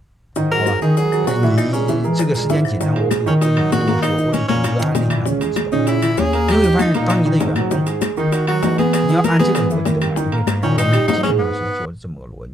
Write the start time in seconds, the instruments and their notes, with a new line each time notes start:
0.36 bass clarinet G#2, grand piano D#3 D#4 D#5, high bongo, maracas
0.51 grand piano F#3 F#4 G#4, tenor saxophone A#4
0.66 high bongo, claves, maracas
0.82 bass clarinet D#3, grand piano D#3 D#4 D#5, tenor saxophone G#4, maracas
0.97 grand piano F#3 F#4 G#4, tenor saxophone G#4, high bongo, maracas
1.12 grand piano F#3 F#4 G#4, claves, maracas
1.27 bass clarinet A#2, tenor saxophone F#4, high bongo, low bongo, maracas
1.43 grand piano E3 E4 E5, maracas
1.57 tenor saxophone D#4, high bongo, claves, maracas
1.73 grand piano G#3 G#4 A#4, tenor saxophone C#4, maracas
1.88 grand piano E3 E4 E5, high bongo, maracas
2.04 bass clarinet E3, grand piano G#3 G#4 A#4, high bongo, maracas
2.19 high bongo, claves, maracas
2.34 bass clarinet A#2, grand piano G#3 G#4 A#4, high bongo, maracas
2.50 bass clarinet G#2, grand piano E3 E4 E5, high bongo, low bongo, maracas
2.65 high bongo, claves, maracas
2.80 grand piano D#3 D#4, high bongo, high conga, maracas
2.96 grand piano G#3 G#4, high conga, high timbale
3.11 high bongo, high conga, high timbale, claves, maracas
3.26 grand piano D#3 D#4, bass clarinet D#3, tenor saxophone C#4, high conga, maracas
3.41 tenor saxophone D#4, high bongo, high conga, high timbale, maracas
3.57 grand piano F#3 F#4, high conga, high timbale, claves
3.72 bass clarinet D#3, grand piano D#4 D#5, tenor saxophone F#4, high bongo, low bongo, high conga, high timbale, low timbale, maracas
3.87 grand piano A#3 A#4, high conga, high timbale, maracas
4.02 tenor saxophone D#4, high bongo, high conga, high timbale, claves, maracas
4.18 grand piano D#4 D#5, high conga, maracas
4.32 tenor saxophone C#4, high bongo, high conga, high timbale, maracas
4.48 bass clarinet A#2, grand piano A#3 A#4, tenor saxophone C#4, high bongo, high conga, high timbale, maracas
4.64 high bongo, high timbale, claves, maracas
4.79 bass clarinet G#2, grand piano D#3 D#4, high bongo, high conga, maracas
4.95 bass clarinet A#2, high bongo, low bongo, high conga, high timbale, maracas
5.10 grand piano E3 E4, high bongo, high timbale, claves, maracas
5.26 grand piano C#3 C#4, high bongo, high conga, maracas
5.41 grand piano G#3 G#4, high conga, high timbale, maracas
5.56 high bongo, high conga, high timbale, claves, maracas
5.71 bass clarinet A#2, grand piano C#3 C#4, tenor saxophone D#4, high conga, maracas
5.87 tenor saxophone E4, high bongo, high conga, high timbale, maracas
6.02 grand piano E3 E4, high conga, high timbale, claves, maracas
6.17 bass clarinet D#2, grand piano C#4 C#5, tenor saxophone G#4, high bongo, low bongo, high conga, high timbale, maracas
6.33 grand piano A#3 A#4, high timbale, maracas
6.48 tenor saxophone G4, high bongo, high conga, high timbale, claves, maracas
6.64 grand piano D#4 D#5, high conga, maracas
6.79 tenor saxophone D#4, high bongo, high conga, high timbale, maracas
6.94 bass clarinet A#2, grand piano A#3 A#4, tenor saxophone D#4, high bongo, high conga, high timbale, maracas
7.09 high bongo, high conga, high timbale, claves, maracas
7.25 bass clarinet A#2, grand piano D#3 D#4, high bongo, high conga
7.40 bass clarinet G#2, high bongo, low bongo, high conga, high timbale, low timbale, maracas
7.56 grand piano F#3 F#4, high bongo, high conga, high timbale, claves, maracas
7.71 grand piano D#3 D#4, high bongo, high conga, maracas
7.86 grand piano G#3 G#4, high conga, high timbale, maracas
8.01 high bongo, high conga, high timbale, claves, maracas
8.17 bass clarinet D#3, grand piano D#3 D#4, tenor saxophone D#4, high conga, maracas
8.32 tenor saxophone F#4, high bongo, high conga, high timbale, maracas
8.47 grand piano F#3 F#4, tenor saxophone F#4, high conga, high timbale, claves
8.63 bass clarinet E3, grand piano D#4 D#5, high bongo, low bongo, high conga, high timbale, low timbale, maracas
8.78 grand piano B3 B4, tenor saxophone G#4, high conga, high timbale, maracas
8.93 tenor saxophone G#4, high bongo, high conga, high timbale, claves, maracas
9.09 grand piano E4 E5, high conga, maracas
9.24 tenor saxophone A#4, high bongo, high conga, high timbale, maracas
9.39 bass clarinet E3, grand piano B3 B4, tenor saxophone G#4, high bongo, high conga, high timbale, maracas
9.55 high bongo, high conga, high timbale, claves, maracas
9.70 grand piano E3 E4, high bongo, high conga, maracas
9.85 bass clarinet D#3, high bongo, low bongo, high conga, high timbale, maracas
10.01 grand piano G3 G4, high bongo, high timbale, claves, maracas
10.16 grand piano D#3 D#4, high bongo, high conga, maracas
10.32 grand piano A#3 A#4, high conga, high timbale
10.47 high bongo, high conga, high timbale, claves, maracas
10.62 bass clarinet A#2, grand piano D#3 D#4, tenor saxophone C#4, high conga, maracas
10.78 tenor saxophone D#4, high bongo, high conga, high timbale, maracas
10.93 grand piano G3 G4, high conga, high timbale, claves, maracas
11.08 bass clarinet G#2, tenor saxophone D#4, grand piano D#4 D#5, high bongo, low bongo, high conga, high timbale, low timbale, maracas
11.23 grand piano G#3 G#4, tenor saxophone C#4, high conga, high timbale, maracas
11.38 tenor saxophone B3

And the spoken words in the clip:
好吧？呃，你这个时间紧张，我不不就不多说，我就举一个案例让你们知道。你会发现，当你的员工，你要按这个逻辑的话，你会发现我们基本上是做这么个逻辑。